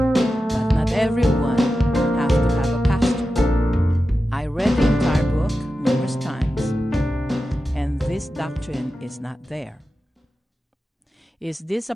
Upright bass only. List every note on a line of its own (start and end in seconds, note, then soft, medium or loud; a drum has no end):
0.51 1.39 A1 medium
2.30 2.85 A#1 loud
3.38 3.65 A#1 medium
3.73 4.00 F1 loud
4.09 4.36 A1 medium
4.66 4.77 A#1 medium
4.81 5.08 A1 medium
5.15 5.43 A#1 loud
6.80 muted upright bass stroke soft
6.94 7.22 C2 medium
7.65 7.93 C#2 medium
8.01 8.29 D2 medium
9.44 9.72 G1 loud
9.80 10.24 B1 medium